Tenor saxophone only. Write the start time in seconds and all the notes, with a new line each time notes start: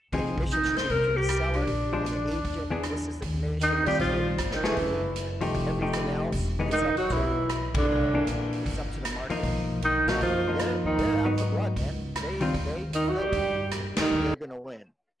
3.61 D#3
3.86 G3
3.99 F3
4.54 D#3
4.63 E3
6.73 D#3
6.98 F#3
7.12 E3
7.77 D3
9.84 D#3
10.09 F#3
10.23 F3
10.86 D#3
12.94 D#3
13.10 F#3
13.20 G3
13.99 D#3